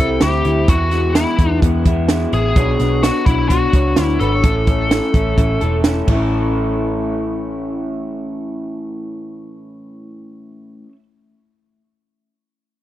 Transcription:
Already playing: C2 C3 E3 G3 C4 E4 A4
0.00 G3 C4
0.21 D2 C3 G3 C4 E4 G4, snare, closed hi-hat
0.45 D2 E4, closed hi-hat
0.68 E2 E3 G#3 B3 E4 F#4, kick, closed hi-hat
0.91 G#3 B3 E4, snare, closed hi-hat
1.14 E3 G#3 B3 E4, snare, closed hi-hat
1.38 E2 G#3 B3 E4, kick, closed hi-hat
1.62 E2 E3 G#3 B3 E4, kick, closed hi-hat
1.85 E2 G#3 B3 E4, kick, closed hi-hat
2.09 E3 G#3 B3 E4, snare, closed hi-hat
2.33 A1 E4 G#4, closed hi-hat
2.55 B1 B2 F#3 B3 D4 F#4 C#5, kick, closed hi-hat
2.79 B1 B3 D4 F#4 C#5, snare, closed hi-hat
3.02 B2 F#3 B3 D4 F#4 C#5, snare, closed hi-hat
3.25 B1 B3 D4 E4 F#4 C#5, kick, closed hi-hat
3.49 B3 D4 F#4 C#5, kick, closed hi-hat
3.72 C#2 B3 D4 F#4 C#5, kick, closed hi-hat
3.95 D2 B2 F#3 B3 D4 F#4 C#5, snare, closed hi-hat
4.03 E4
4.20 G#1 A4 B4, closed hi-hat
4.32 C#5
4.42 A1 A2 E3 A3 C#4 E4 A4, kick, closed hi-hat
4.65 A3 C#4 E4 A4, kick, closed hi-hat
4.90 A2 E3 A3 C#4 E4 A4, snare, closed hi-hat
5.13 A1 A3 C#4 E4 A4, kick, closed hi-hat
5.37 A1 A3 C#4 E4 A4, kick, closed hi-hat
5.61 E1 A3 C#4 E4 A4, closed hi-hat
5.84 A2 E3 A3 C#4 E4 A4, snare, closed hi-hat
6.02 A2
6.08 A1 E3 A3 C#4, kick, crash
6.12 C#4 E4 A4
6.18 E4 A4

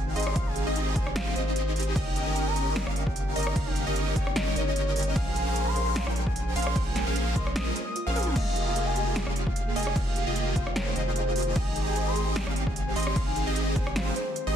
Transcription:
Already playing: G#1 D#3 G#3 C4 D#4 G4 G#4 F5 G#5
0.07 C5
0.16 G#1 C4 D#4 G4 G#4 D#5 C6, closed hi-hat
0.20 closed hi-hat
0.23 closed hi-hat
0.27 G4, cross-stick
0.36 G#1 D#4 C5 F5, kick, closed hi-hat
0.47 G#5
0.56 G#4, closed hi-hat
0.67 G#1 C4 D#4 G4 G#4 D#5
0.76 D#4, closed hi-hat
0.87 C5
0.96 G#1 G#4 C5 G#5, kick, closed hi-hat
1.07 G4, cross-stick
1.16 C5 F5, snare, closed hi-hat
1.36 G#1 C4 D#4 G4 G#4 C5 D#5, closed hi-hat
1.47 D#4
1.56 G4, closed hi-hat
1.67 D#5
1.76 G4, closed hi-hat
1.80 closed hi-hat
1.83 G#5, closed hi-hat
1.96 G1 C#3 G3 A#3 C#4 D#4 C#5 D#5 G5, kick, closed hi-hat, crash
2.07 D#4
2.16 A#4, closed hi-hat
2.27 G4 G5
2.36 closed hi-hat
2.47 C#5 A#5
2.56 A#4, closed hi-hat
2.67 G4
2.76 C#5, snare, closed hi-hat
2.87 G1 C#4 D#4 G4 A#4 F5, cross-stick
2.96 A#4, closed hi-hat
3.07 G4 G5, kick
3.16 closed hi-hat
3.27 C#5
3.36 G1 C#4 D#4 G4 A#4 D#5 A#5, closed hi-hat, open hi-hat
3.43 closed hi-hat
3.47 G4, cross-stick
3.56 G1 C#5 F5, kick, closed hi-hat, crash
3.67 D#4 G5
3.76 A#4, closed hi-hat
3.87 G1 C#4 D#4 G4 A#4 D#5
3.96 closed hi-hat
4.07 C#5
4.16 G1 A#4 C#5 G5, kick, closed hi-hat
4.27 G4, cross-stick
4.36 C#5 D#5, snare, closed hi-hat
4.47 D#4
4.56 G1 C#4 D#4 G4 A#4 C#5 D#5, closed hi-hat
4.67 G4
4.76 closed hi-hat
4.87 C#5
4.96 A#4, closed hi-hat, open hi-hat
5.03 closed hi-hat
5.07 G4
5.16 A#1 G#3 C#4 C5 F5 G#5, kick, closed hi-hat, crash
5.27 F4
5.36 A#4, closed hi-hat
5.47 G#4 G#5
5.56 closed hi-hat
5.67 C5 C6
5.76 A#4, closed hi-hat
5.87 G#4
5.96 snare, closed hi-hat
6.07 A#1 C#4 F4 G#4 A#4 C5 G5, cross-stick
6.16 A#4, closed hi-hat
6.26 G#4 G#5, kick
6.36 closed hi-hat
6.47 C5
6.56 A#1 C#4 G#4 A#4 C5 F5 C6, closed hi-hat, open hi-hat
6.62 closed hi-hat
6.67 G#4, cross-stick
6.76 A#1 C#4 G#4 A#4 C5 G5, kick, closed hi-hat, crash
6.86 F4 G#5
6.96 A#4, snare, closed hi-hat
7.07 A#1 C#4 G#4 A#4 C5 F5
7.16 closed hi-hat
7.27 C5
7.36 A#1 C#4 G#4 A#4 C5 D#5 C6, kick, closed hi-hat
7.47 G#4, cross-stick
7.55 C5 D#6, snare, closed hi-hat
7.67 F4
7.76 F4 D#6, closed hi-hat
7.87 A#4
7.96 F4, closed hi-hat
8.07 A#1 C#4 G#4 A#4 C5 F5
8.16 C5, closed hi-hat, open hi-hat, high tom
8.23 closed hi-hat
8.27 C5, mid tom
8.36 F1 D#3 G#3 A#3 F4 G4 G#4 D#5 F5 G5, kick, closed hi-hat, crash
8.47 D#4
8.56 G4, closed hi-hat
8.67 F4 F5
8.76 closed hi-hat
8.87 G#4 G#5
8.96 G4, closed hi-hat
9.07 F4
9.16 G#4, snare, closed hi-hat
9.27 F1 A#3 D#4 F4 G4 G#4 F5, cross-stick
9.36 G4, closed hi-hat
9.47 F4 F5, kick
9.56 closed hi-hat
9.67 G#4
9.76 F1 A#3 F4 G4 G#4 D#5 G#5, closed hi-hat, open hi-hat
9.83 closed hi-hat
9.87 F4, cross-stick
9.96 F1 A#3 F4 G4 G#4 F5, kick, closed hi-hat, crash
10.07 D#4 F5
10.16 G4, closed hi-hat
10.27 F1 A#3 F4 G4 G#4 D#5
10.36 closed hi-hat
10.47 G#4
10.56 F1 A#3 F4 G4 G#4 C5 F5, kick, closed hi-hat
10.67 F4, cross-stick
10.76 G#4 C#5, snare, closed hi-hat
10.87 D#4
10.96 F1 A#3 F4 G4 G#4 C5 D#5, closed hi-hat
11.07 F4
11.16 closed hi-hat
11.27 G#4
11.36 G4, closed hi-hat, open hi-hat
11.42 closed hi-hat
11.47 F4
11.56 G#1 C4 D#4 G4 D#5 G#5, kick, closed hi-hat, crash
11.67 D#4
11.76 G#4, closed hi-hat
11.86 G4 G#5
11.96 closed hi-hat
12.06 C5 C6
12.16 G#4, closed hi-hat
12.27 G4
12.36 snare, closed hi-hat
12.47 G#1 C4 D#4 G4 G#4 F5, cross-stick
12.56 G#4, closed hi-hat
12.67 G4 G#5, kick
12.76 closed hi-hat
12.87 C5
12.96 G#1 C4 D#4 G4 G#4 D#5 C6, closed hi-hat, open hi-hat
13.03 closed hi-hat
13.07 G4, cross-stick
13.16 G#1 C4 D#4 G4 G#4 C5 F5, kick, closed hi-hat, crash
13.27 D#4 G#5
13.36 G#4, closed hi-hat
13.47 G#1 C4 D#4 G4 G#4 D#5
13.56 closed hi-hat
13.67 C5
13.76 G#1 C4 D#4 G4 G#4 C5 G#5, kick, closed hi-hat
13.87 G4, cross-stick
13.96 C5 F5, snare, closed hi-hat
14.07 D#4
14.16 G#4 C5, closed hi-hat
14.27 G4
14.36 closed hi-hat
14.47 G#1 C4 D#4 G4 G#4 C5 D#5

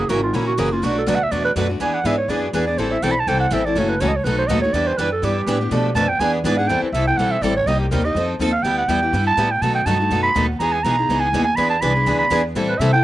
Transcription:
0.00 G#4
0.09 G#1 C#3 E3 F#3 A#3 C#4 E4 F#4 A#4
0.23 F4
0.33 A#1 C#3 E3 F#3 A#3 C#4 E4 F#4 A#4
0.47 F#4
0.58 F#1 C#3 E3 F#3 A#3 C#4 E4 F#4 G#4 A#4
0.71 A#3 C#4 F4 F#4
0.82 B1 B2 F#3 A3 D4 F#4 B4
0.98 A4
1.06 D2 B2 F#3 A3 D4 F#4 B4 D5
1.15 F#5
1.23 E5
1.31 E2 B2 F#3 A3 D4 F#4 B4 D5
1.45 B4
1.56 F#2 B2 F#3 A3 D4 F#4 B4
1.69 A3 D4 F#4
1.80 E2 E3 B3 D4 G#4 B4 G#5
1.94 F#5
2.04 G#2 E3 B3 D4 G#4 B4 E5
2.18 C#5
2.28 F#2 E3 B3 D4 G#4 B4 D5
2.43 F#4
2.53 E2 E3 B3 D4 G#4 B4
2.67 B3 D4 G#4 D5
2.78 A1 E3 G3 C4 E4 A4 C5
2.92 E5
3.03 B1 E3 G3 C4 E4 A4 G5
3.11 B5
3.20 A5
3.27 C2 E3 G3 C4 E4 A4 G5
3.40 F#5
3.51 A1 E3 G3 C4 E4 A4 E5
3.65 C4 E4 A4 D5
3.75 F#1 C#3 E3 F#3 A3 C#4 E4 F#4 A4 C#5
3.89 B4
4.00 C#2 C#3 E3 F#3 A3 C#4 E4 F#4 A4 C#5
4.08 D#5
4.16 C#5
4.24 B1 B2 D#3 F#3 A3 B3 D#4 F#4 A4 B4
4.38 C5
4.47 D#2 B2 D#3 F#3 A3 B3 D#4 F#4 A4 D#5
4.61 D#4 F#4 C#5
4.65 A3
4.73 E2 E3 G3 B3 D4 E4 G4 B4 D5
4.87 C5
4.97 F#2 E3 G3 B3 D4 E4 G4 B4
5.12 A4
5.22 G2 E3 G3 B3 D4 E4 G4 B4
5.47 A2 E3 G3 B3 D4 E4 G4 B4
5.61 B3 D4 G4
5.71 B2 F3 A3 D4 A4 B4
5.95 F2 B2 F3 A3 D4 A4 B4 A5
6.08 G5
6.19 E2 E3 B3 D4 G#4 B4 G#5
6.34 B4
6.44 G#2 E3 B3 D4 G#4 B4 D5
6.57 B3 D4 G#4 F#5
6.68 E2 E3 G3 C4 E4 A4 G5
6.82 B4, muted upright bass stroke
6.92 C2 E3 G3 C4 E4 A4 E5
7.07 C4 E4 A4 G5
7.17 B1 E3 G3 C4 E4 A4 F#5
7.31 E5
7.41 A1 E3 G3 C4 E4 A4 D5
7.56 C#5
7.66 C2 C3 G3 A#3 D#4 G4 D#5
7.80 G4
7.91 D#2 C3 G3 A#3 D#4 G4 A#4
8.05 A#3 D#4 G4 D#5
8.15 F2 F3 C4 D#4 A4
8.39 D#2 F3 C4 D#4 A4
8.52 F5
8.63 D2 G3 B3 E4 G4 G5
8.78 F#5
8.88 E2 G3 B3 E4 G4 G5
9.03 B3 E4 G4
9.13 G2 G3 B3 E4 G4
9.27 A5
9.37 A2 G3 B3 E4 G4
9.51 G5
9.61 B2 D#3 F#3 A3 B3 D#4 F#4 A4 A5
9.75 G5
9.86 G2 B2 D#3 F#3 A3 B3 D#4 F#4 A4 A5
10.00 A3 D#4 F#4
10.11 F#2 B2 D#3 F#3 A3 B3 D#4 F#4 A4
10.23 B5
10.35 D#2 B2 D#3 F#3 A3 B3 D#4 F#4 A4
10.48 F#5
10.59 E2 E3 G#3 B3 D#4 G#4 A#5
10.72 G#5
10.83 B1 E3 G#3 B3 D#4 G#4 A#5
10.98 B3 D#4 G#4
11.09 C#2 E3 G#3 B3 D#4 G#4
11.20 G#5
11.33 D#2 E3 G#3 B3 D#4 G#4
11.44 G#5
11.56 E2 E3 B3 D4 G#4 B4 B5
11.70 A5
11.81 C2 E3 B3 D4 G#4 B4 B5
11.95 B3 D4 G#4
12.06 D2 E3 B3 D4 G#4 B4
12.19 B5
12.30 E2 E3 B3 D4 G#4 B4
12.55 A2 E3 G3 C4 E4 A4
12.68 B4
12.79 C3 E3 G3 C4 E4 A4 E5
12.93 C4 E4 A4 G5

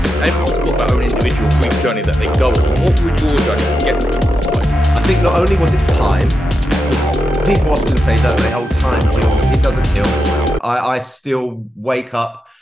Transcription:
Already playing: D3 D4 F4 A4 F5, impact
0.05 D2, snare, closed hi-hat
0.26 snare, shaker
0.47 E1, closed hi-hat
0.68 closed hi-hat
0.79 closed hi-hat
0.88 kick, closed hi-hat
1.09 shaker
1.21 kick, closed hi-hat, shaker
1.30 D2, closed hi-hat
1.51 open hi-hat
1.62 D2, shaker
1.72 snare, closed hi-hat
2.04 D2, kick
2.13 closed hi-hat
2.25 D2
2.34 kick, closed hi-hat
2.46 closed hi-hat
2.55 D2, kick, closed hi-hat
2.76 C2
2.87 kick, closed hi-hat
2.97 F1, closed hi-hat
3.18 kick, open hi-hat
3.29 shaker
3.38 D2, snare, closed hi-hat
3.59 snare, shaker
3.80 E1, closed hi-hat
4.01 closed hi-hat
4.12 closed hi-hat
4.22 kick, closed hi-hat
4.43 shaker
4.54 kick, closed hi-hat, shaker
4.63 D2, closed hi-hat
4.84 open hi-hat
4.96 A1, shaker
5.05 snare, closed hi-hat
5.26 D2
5.37 kick
5.47 D2, closed hi-hat
5.68 kick, closed hi-hat
5.79 closed hi-hat
5.88 D2 G4, kick, closed hi-hat
6.09 C2
6.21 kick, closed hi-hat
6.30 F1, closed hi-hat
6.51 G5, kick, open hi-hat
6.62 shaker
6.72 D2, snare, closed hi-hat
6.93 snare, shaker
7.13 E1, closed hi-hat
7.34 closed hi-hat
7.46 closed hi-hat
7.55 kick, closed hi-hat
7.76 shaker
7.87 kick, closed hi-hat, shaker
7.97 D2, closed hi-hat
8.18 open hi-hat
8.29 D2, shaker
8.38 snare, closed hi-hat
8.71 D2, kick
8.80 closed hi-hat
8.91 D2
9.01 kick, closed hi-hat
9.12 closed hi-hat
9.22 D2, kick, closed hi-hat
9.43 C2
9.54 kick, closed hi-hat
9.63 F1, closed hi-hat
9.84 kick, open hi-hat
9.96 shaker
10.05 D2, snare, closed hi-hat
10.26 snare, shaker
10.47 E1, closed hi-hat

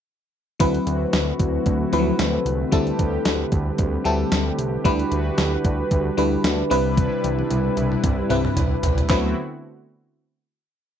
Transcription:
0.60 D2 D3 F#3 A3 C4 E4 F#4 B4, kick, closed hi-hat
0.74 closed hi-hat
0.87 D2, closed hi-hat
1.13 D2, snare, closed hi-hat
1.39 D2, kick, closed hi-hat
1.66 D2, kick, closed hi-hat
1.92 D2 F3 C4 E4 B4, closed hi-hat
1.99 F#3
2.19 D2, snare, closed hi-hat
2.45 C2, closed hi-hat
2.72 D2 G3 C4 E4 G4 A4, kick, closed hi-hat
2.87 closed hi-hat
2.99 D2, kick, closed hi-hat
3.25 D2, snare, closed hi-hat
3.52 D2, kick, closed hi-hat
3.78 D2, kick, closed hi-hat
4.04 D2 G3 C4 E4 A4, closed hi-hat
4.32 D2, snare, closed hi-hat
4.58 C2, closed hi-hat
4.84 D2 G3 D4 E4 F#4 B4, kick, closed hi-hat
4.99 closed hi-hat
5.11 D2, closed hi-hat
5.38 D2, snare, closed hi-hat
5.64 D2, kick, closed hi-hat
5.91 D2, kick, closed hi-hat
6.17 D2 G3 D4 E4 B4, closed hi-hat
6.44 D2, snare, closed hi-hat
6.70 C2 C3 G3 C4 E4 B4, closed hi-hat
6.97 kick, closed hi-hat, high tom
7.24 C2, closed hi-hat, high tom
7.39 high tom
7.50 C2, closed hi-hat, mid tom
7.77 C2, closed hi-hat, mid tom
7.92 mid tom
8.04 C2, kick, closed hi-hat, mid tom
8.29 C2 G3 C4 E4 B4, closed hi-hat, mid tom
8.45 mid tom
8.56 C2, closed hi-hat, floor tom
8.83 C2, closed hi-hat, floor tom
8.98 closed hi-hat, floor tom
9.09 D2 D3 F#3 A3 B3 C4 E4 F#4 B4, kick, snare, clap

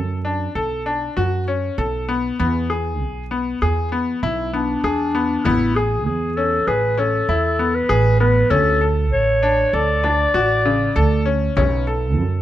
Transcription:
Already playing: F#2 A4
0.25 D4
0.55 B1 A4
0.86 D4
1.17 F#2 F#4
1.48 C#4
1.78 B1 A4
2.09 B3
2.39 E2 B3
2.70 G#4
3.01 B1
3.31 B3
3.62 E2 G#4
3.92 B3
4.23 B1 E4
4.53 B3 D4
4.84 E2 G#4
5.15 B3
5.45 A1 B3 E4, frame drum
5.75 G#4
6.06 E2 G#4
6.37 C#4 A4, frame drum
6.67 A1 G#4 B4
6.98 C#4 A4, frame drum
7.29 E2 E4
7.58 B3, frame drum
7.75 B4
7.89 A1 G#4
8.20 B3 B4
8.50 D2 C#4 A4, frame drum
8.81 A4
9.11 A1 C#5
9.42 D4, frame drum
9.73 D2 A4 D5
10.03 D4, frame drum
10.34 A1 F#4
10.65 C#3, frame drum
10.96 D2 A4
11.25 C#4
11.57 B1 C#4, frame drum
11.87 A4
12.18 F#2

